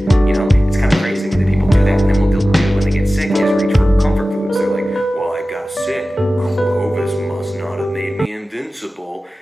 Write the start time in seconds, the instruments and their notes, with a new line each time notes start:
Already playing: tine electric piano G3 D4 F#4 A4 B4
0.07 tine electric piano G3 D4 F#4, kick, closed hi-hat, shaker
0.12 tine electric piano A4 D5
0.34 shaker
0.50 upright bass G1, kick, shaker
0.90 snare, closed hi-hat, shaker
1.15 shaker
1.31 upright bass F#1, shaker
1.69 upright bass G1, tine electric piano G3 D4 E4, kick, closed hi-hat, shaker
1.74 tine electric piano A4 B4
1.99 shaker
2.14 shaker
2.38 upright bass G1, shaker
2.54 snare, closed hi-hat, shaker
2.81 shaker
2.91 shaker
3.21 shaker
3.30 tine electric piano G3 D4 E4
3.35 tine electric piano A4 C#5, closed hi-hat, shaker
3.43 tine electric piano D5
3.59 shaker
3.74 upright bass F#1, tine electric piano A4, kick, shaker
4.00 shaker
4.49 tine electric piano A#4
4.55 tine electric piano B4
4.96 tine electric piano B4
5.77 tine electric piano D5
6.17 tine electric piano G2 B3 F#4 A4
6.58 tine electric piano B4
6.98 tine electric piano G4
7.79 tine electric piano G4
8.20 tine electric piano D3 F#3 C4 A4